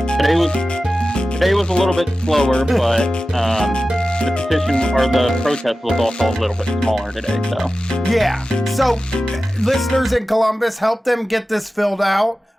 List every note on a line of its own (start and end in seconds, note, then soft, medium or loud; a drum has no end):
0.00 0.23 C2 loud
0.00 0.14 C4 medium
0.00 0.14 F4 medium
0.00 0.14 G#4 medium
0.08 0.37 G#5 loud
0.08 short guiro medium
0.23 0.72 F2 loud
0.23 cowbell loud
0.23 high conga soft
0.23 long guiro medium
0.39 0.56 D#5 medium
0.54 0.75 C4 medium
0.54 0.75 F4 medium
0.54 0.76 G4 medium
0.54 0.69 F5 medium
0.54 high conga medium
0.54 short guiro medium
0.70 0.84 F5 medium
0.70 short guiro medium
0.84 1.09 F2 medium
0.84 1.13 G#5 medium
0.84 cowbell medium
0.84 high conga soft
0.84 long guiro medium
1.01 high conga medium
1.15 1.46 C2 medium
1.15 1.36 C4 medium
1.15 1.37 F4 medium
1.15 1.37 G#4 medium
1.15 high conga medium
1.15 low conga medium
1.15 low timbale medium
1.15 short guiro medium
1.31 high conga medium
1.31 short guiro medium
1.46 1.95 F2 loud
1.46 cowbell loud
1.46 high conga soft
1.46 long guiro medium
1.76 1.98 C4 medium
1.76 1.98 F4 medium
1.76 1.98 G#4 loud
1.76 high conga medium
1.76 short guiro medium
1.92 short guiro medium
2.07 2.31 F2 medium
2.07 cowbell medium
2.07 high conga soft
2.07 long guiro medium
2.23 high conga medium
2.37 2.68 C2 loud
2.37 2.59 C4 medium
2.37 2.59 F4 medium
2.37 2.59 G#4 loud
2.37 high conga medium
2.37 short guiro medium
2.53 short guiro medium
2.68 3.17 F2 loud
2.68 cowbell loud
2.68 high conga soft
2.68 long guiro medium
2.98 3.20 C4 medium
2.98 3.20 F4 medium
2.98 3.21 G#4 loud
2.98 high conga medium
2.98 short guiro medium
3.14 short guiro medium
3.28 3.53 F2 medium
3.28 cowbell medium
3.28 high conga soft
3.28 long guiro medium
3.45 high conga medium
3.59 3.90 C2 loud
3.59 3.81 C4 medium
3.59 3.82 F4 medium
3.59 3.82 G#4 medium
3.59 3.74 G#5 loud
3.59 high conga medium
3.59 low conga medium
3.59 low timbale medium
3.59 short guiro medium
3.74 3.89 G#5 loud
3.74 short guiro medium
3.90 4.39 F2 loud
3.90 4.37 F5 loud
3.90 cowbell loud
3.90 high conga soft
3.90 long guiro medium
4.21 4.43 C4 medium
4.21 4.43 F4 medium
4.21 4.43 G#4 medium
4.21 high conga medium
4.21 short guiro medium
4.36 4.51 D#5 medium
4.36 short guiro medium
4.50 4.76 F2 loud
4.50 4.69 D#5 medium
4.50 cowbell medium
4.50 high conga soft
4.50 long guiro medium
4.67 4.97 F5 loud
4.67 high conga medium
4.82 5.12 C2 loud
4.82 5.04 C4 medium
4.82 5.04 F4 medium
4.82 5.04 G#4 medium
4.82 high conga medium
4.82 low timbale medium
4.82 short guiro medium
4.97 5.12 F5 medium
4.97 high conga medium
4.97 short guiro medium
5.13 5.25 F2 loud
5.13 5.23 C4 loud
5.13 5.23 F4 loud
5.13 5.23 G#4 loud
5.13 5.21 F5 loud
5.13 high conga loud
5.13 high timbale loud
5.13 long guiro loud
5.28 5.40 F2 loud
5.28 5.38 C4 loud
5.28 5.38 F4 loud
5.28 5.38 G#4 loud
5.28 5.36 F5 medium
5.28 high conga loud
5.28 high timbale loud
5.28 long guiro loud
5.89 6.01 F2 loud
5.89 6.00 C4 loud
5.89 6.00 F4 loud
5.89 6.00 G#4 loud
5.89 5.98 F5 medium
5.89 high conga loud
5.89 high timbale loud
5.89 long guiro loud
6.20 6.32 F2 loud
6.20 6.31 C4 medium
6.20 6.31 F4 medium
6.20 6.30 G#4 medium
6.20 6.28 F5 loud
6.20 high conga loud
6.20 high timbale loud
6.20 long guiro loud
6.36 6.97 F2 loud
6.36 high conga soft
6.36 high timbale medium
6.36 long guiro medium
6.66 6.88 C4 medium
6.66 6.88 F4 medium
6.66 6.89 G#4 medium
6.66 high conga medium
6.66 high timbale medium
6.66 short guiro medium
6.82 high timbale medium
6.82 short guiro medium
6.97 7.22 C2 medium
6.97 high conga soft
6.97 high timbale medium
6.97 long guiro medium
7.27 7.53 G#2 medium
7.27 7.49 C4 medium
7.27 7.50 F4 medium
7.27 7.50 G#4 medium
7.27 high conga medium
7.27 high timbale medium
7.27 short guiro medium
7.43 high timbale medium
7.43 short guiro medium
7.58 8.21 F2 medium
7.58 high conga soft
7.58 high timbale medium
7.58 long guiro medium
7.90 8.11 C4 medium
7.90 8.11 F4 medium
7.90 8.12 G#4 medium
7.90 high conga medium
7.90 high timbale medium
7.90 short guiro medium
8.05 high timbale medium
8.05 short guiro medium
8.19 8.44 C2 medium
8.19 high conga soft
8.19 high timbale medium
8.19 long guiro medium
8.50 8.75 G#2 medium
8.50 8.72 C4 medium
8.50 8.73 F4 medium
8.50 8.73 G4 medium
8.50 high conga medium
8.50 high timbale medium
8.50 short guiro medium
8.66 high timbale medium
8.66 short guiro medium
8.81 9.42 C2 loud
8.81 high conga soft
8.81 high timbale medium
8.81 long guiro medium
9.12 9.34 C4 medium
9.12 9.34 E4 medium
9.12 9.34 G4 medium
9.12 high conga medium
9.12 high timbale medium
9.12 short guiro medium
9.28 high timbale medium
9.28 short guiro medium
9.42 9.67 G2 medium
9.42 high conga soft
9.42 high timbale medium
9.42 long guiro medium
9.73 9.98 E2 medium
9.73 9.95 C4 medium
9.73 9.96 E4 medium
9.73 9.96 A#4 medium
9.73 high conga medium
9.73 high timbale medium
9.73 short guiro medium
9.89 high timbale medium
9.89 short guiro medium
10.04 10.16 C2 medium
10.04 high conga soft
10.04 high timbale medium
10.04 long guiro medium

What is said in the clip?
Today was today was a little bit slower, but um, the petition or the protest was also a little bit smaller today. So Yeah. So, listeners in Columbus, help them get this filled out.